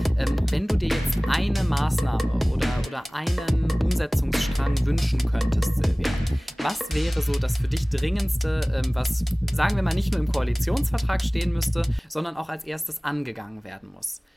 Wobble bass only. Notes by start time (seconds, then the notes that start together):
0.05 A#1
0.70 F1
1.13 A#1
2.41 F1
3.48 A#1
4.12 F1
4.55 A#1
5.84 F1
6.27 C#2
6.91 A#1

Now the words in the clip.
Ähm, wenn du dir jetzt eine Maßnahme oder, oder einen Umsetzungsstrang wünschen könntest, Silvia, was wäre so das für dich dringendste, ähm, was, sagen wir mal, nicht nur im Koalitionsvertrag stehen müsste, sondern auch als erstes angegangen werden muss?